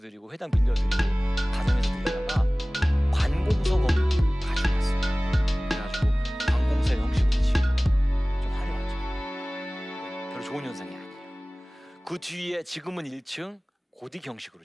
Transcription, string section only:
0.52 2.34 F#3 medium
0.52 2.34 C#4 medium
0.52 2.34 E4 medium
0.52 2.34 A4 medium
2.36 4.18 C#3 medium
2.36 4.18 G#3 medium
2.36 4.18 B3 medium
2.36 5.99 E4 medium
4.21 6.02 F#3 medium
4.21 6.02 C#4 medium
4.21 6.02 A4 medium
6.04 7.85 A3 medium
6.04 7.85 B3 medium
6.04 7.85 D#4 medium
7.86 12.09 F#3 medium
7.86 12.09 C#4 medium
7.86 12.10 E4 medium
7.86 12.10 A4 medium

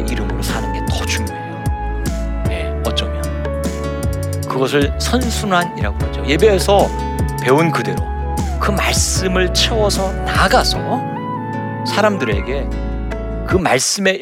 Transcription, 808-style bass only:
0.00 0.83 A1 loud
0.88 1.26 E2 loud
1.66 2.04 A1 loud
2.06 2.44 A1 loud
2.45 3.99 D2 loud
4.04 4.41 F#2 loud
4.82 5.39 D2 loud
5.81 6.00 D2 loud
6.01 6.81 C#2 loud
6.79 7.01 B1 loud
6.99 7.18 C#2 loud
7.20 7.95 C#3 loud
7.98 8.36 C#2 loud
8.37 8.94 C#2 loud
8.97 9.16 C#2 loud
9.17 10.31 B1 loud
10.35 10.73 A1 loud
12.32 13.47 A1 loud
13.51 13.60 E2 medium

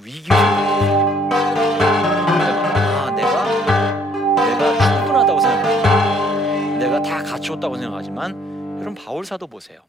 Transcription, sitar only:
0.31 1.02 G3 medium
0.56 0.79 G4 soft
0.81 1.04 G4 soft
1.07 1.29 G4 soft
1.31 1.55 A#3 medium
1.55 1.81 A3 medium
1.80 2.03 G3 medium
2.03 2.27 F3 medium
2.27 2.39 E3 medium
2.39 2.63 G3 medium
2.64 2.74 F3 medium
2.75 2.97 G3 medium
2.99 3.21 G4 soft
3.22 3.44 A#3 medium
3.45 3.69 A3 medium
3.67 3.89 G3 medium
4.14 4.35 G4 soft
4.37 4.59 A#3 medium
4.59 4.81 A3 medium
4.81 5.00 G3 medium
5.01 5.21 G4 soft
5.23 5.42 G4 soft
5.44 5.63 A#3 medium
5.64 5.83 A3 medium
5.84 6.98 G3 medium

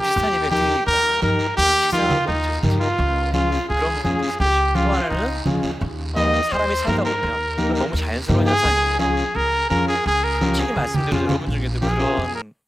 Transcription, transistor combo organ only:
0.51 0.76 D#4 medium
0.51 0.76 G4 medium
0.51 0.77 A#4 medium
1.22 1.47 D#4 medium
1.22 1.47 G4 medium
1.22 1.47 A#4 medium
1.93 2.18 D#4 medium
1.93 2.18 G4 medium
1.93 2.18 A#4 medium
2.63 2.88 D#4 medium
2.63 2.88 G4 medium
2.63 2.89 A#4 medium
3.34 3.59 C#4 medium
3.34 3.59 F4 medium
3.34 3.59 G#4 medium
4.04 4.30 C#4 medium
4.04 4.30 F4 medium
4.04 4.30 G#4 medium
4.75 5.00 C#4 medium
4.75 5.00 F4 medium
4.75 5.01 G#4 medium
5.46 5.71 C#4 medium
5.46 5.71 F4 medium
5.46 5.71 G#4 medium
6.16 6.41 A#3 medium
6.16 6.42 D#4 medium
6.16 6.42 G4 medium
6.87 7.12 A#3 medium
6.87 7.12 D#4 medium
6.87 7.12 G4 medium
7.58 7.83 A#3 medium
7.58 7.83 D#4 medium
7.58 7.83 G4 loud
8.29 8.54 A#3 medium
8.29 8.54 D#4 medium
8.29 8.54 G4 loud
8.99 9.24 C#4 medium
8.99 9.24 F4 medium
8.99 9.24 G#4 medium
9.70 9.95 C#4 medium
9.70 9.95 F4 medium
9.70 9.95 G#4 medium
10.41 10.66 C#4 medium
10.41 10.66 F4 medium
10.41 10.66 G4 medium
11.12 11.36 C#4 medium
11.12 11.36 F4 medium
11.12 11.37 G#4 medium
11.82 11.88 C#4 medium
11.82 11.88 F4 medium
11.82 11.89 A#4 medium
11.99 12.18 C#4 medium
11.99 12.18 F4 medium
11.99 12.19 A#4 medium

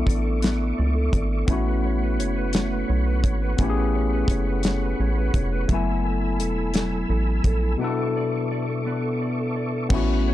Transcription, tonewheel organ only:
0.00 5.64 A3 medium
0.00 1.45 E5 medium
0.00 1.45 C#6 medium
0.00 1.46 D6 medium
1.47 5.64 F#5 medium
1.47 7.75 B5 medium
1.47 5.64 C#6 medium
5.68 7.77 A4 medium
5.68 7.77 G#5 medium
5.68 7.77 E6 medium
7.79 9.88 B3 medium
7.79 9.88 A4 medium
7.79 9.88 E5 medium
7.79 9.88 C#6 medium
7.79 9.88 D6 medium
9.90 10.34 A3 medium
9.90 10.34 F#5 medium
9.90 10.34 B5 medium

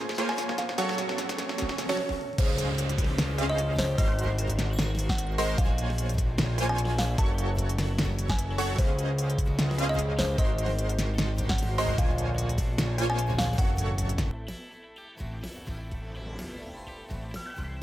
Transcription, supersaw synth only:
0.00 0.16 A#3 medium
0.00 0.16 F4 medium
0.00 0.16 C5 medium
0.00 0.16 C#5 medium
0.00 0.16 G#5 medium
0.18 0.76 A#3 medium
0.18 0.76 F4 medium
0.18 0.76 C5 medium
0.18 0.76 C#5 medium
0.18 0.76 G#5 loud
0.78 1.87 F#3 medium
0.78 1.87 F#4 medium
0.78 1.87 A4 medium
0.78 1.87 C#5 medium
0.78 1.87 C#6 loud
1.89 1.96 F#3 medium
1.89 1.96 F#4 medium
1.89 1.96 A4 medium
1.89 1.96 C#5 medium
1.89 1.96 C#6 loud
2.38 3.36 C#4 medium
2.38 3.36 G#4 medium
2.38 3.36 C5 medium
2.38 3.36 D#5 medium
2.38 3.36 F5 medium
3.38 3.96 C#4 medium
3.38 3.96 G#4 medium
3.38 3.96 C5 medium
3.38 3.96 D#5 medium
3.38 3.96 F5 loud
3.98 5.36 G#3 medium
3.98 5.36 F#4 medium
3.98 5.36 A#4 medium
3.98 5.36 C5 medium
3.98 5.36 C6 loud
5.38 5.56 G#3 medium
5.38 5.56 F#4 medium
5.38 5.56 A#4 medium
5.38 5.56 C5 medium
5.38 5.56 C6 medium
5.58 6.56 A#3 medium
5.58 6.56 F4 medium
5.58 6.56 G#5 medium
6.58 7.16 A#3 medium
6.58 7.16 F4 medium
6.58 7.16 C5 medium
6.58 7.16 C#5 medium
6.58 7.16 G#5 loud
7.18 8.56 F#3 loud
7.18 8.56 F#4 medium
7.18 8.56 A4 medium
7.18 8.56 C#5 medium
7.18 8.56 C#6 loud
8.58 8.76 F#3 medium
8.58 8.76 F#4 medium
8.58 8.76 A4 medium
8.58 8.76 C#5 medium
8.58 8.76 C#6 medium
8.78 9.76 C#4 medium
8.78 9.76 G#4 medium
8.78 9.76 C5 medium
8.78 9.76 D#5 medium
8.78 9.76 F5 medium
9.78 10.36 C#4 medium
9.78 10.36 G#4 medium
9.78 10.36 C5 medium
9.78 10.36 D#5 medium
9.78 10.36 F5 loud
10.38 11.76 G#3 medium
10.38 11.76 F#4 medium
10.38 11.76 A#4 medium
10.38 11.76 C5 medium
10.38 11.76 C6 loud
11.78 11.96 G#3 medium
11.78 11.96 F#4 medium
11.78 11.96 A#4 medium
11.78 11.96 C5 medium
11.78 11.96 C6 medium
11.98 12.96 A#3 medium
11.98 12.96 F4 medium
11.98 12.96 C5 medium
11.98 12.96 C#5 medium
11.98 12.96 G#5 medium
12.98 13.56 A#3 medium
12.98 13.56 F4 medium
12.98 13.56 C5 medium
12.98 13.56 C#5 medium
12.98 13.56 G#5 loud
13.58 14.31 F#3 loud
13.58 14.31 F#4 medium
13.58 14.31 A4 medium
13.58 14.31 C#5 medium
13.58 14.31 C#6 loud

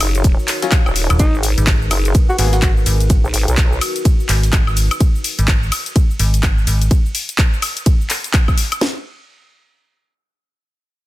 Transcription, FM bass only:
1.10 1.18 D#1 loud
1.58 1.89 G#1 loud
2.38 2.85 G#1 loud
2.86 3.22 G#1 loud
4.29 4.51 G#1 loud
5.39 5.70 G#1 loud
6.19 6.66 G#1 loud
6.67 6.89 G#1 loud

